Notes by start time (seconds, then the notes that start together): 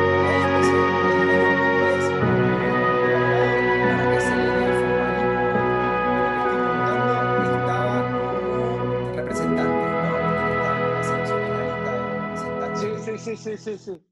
Already playing: F#1 F#2 C#3 F#3 C#4 F#4 A#4 C#5 F#5 A#5 D#6
0.04 C#5
0.23 C#5 F#5 B5
0.43 G#5 A#5
0.62 C#3 F#4 F#5 A#5
0.82 A#5
1.01 C#4 A#4 F#5
1.42 F#4 C#6
1.61 F#4
1.80 C#3 C#5 E6
2.01 C#4
2.20 B1 B2 F#3 B3 B4 D#5 F#6
2.42 F#3
2.61 B3 D#6
3.02 F#4 B4 G#6
3.22 G#5
3.42 B4 F#5 B5
3.63 B5
3.83 F#2 F#5 A5 F#6
4.05 B5
4.25 B3 F#5 F#6
4.65 F#4 C#5 G#5 E6
4.89 B3
5.10 F#3 B4
5.32 B3
5.53 B1 B2 F#3 B3 B4 G#5 D#6
5.77 F#3
6.00 B3
6.23 F#4
6.45 F#4 F#5
6.68 F#4
6.91 B4 F#5
7.15 B5
7.38 F#2 F#5
7.61 B5
7.85 B3 F#5
8.09 B4
8.31 F#4
8.80 F#3 B4
9.06 B3
9.29 E1 E2 E3 G#3 B3 G#4 B4 E5 E6
9.36 E3 B3
9.44 B3 E4
9.51 G#4
9.58 B4
9.65 G#5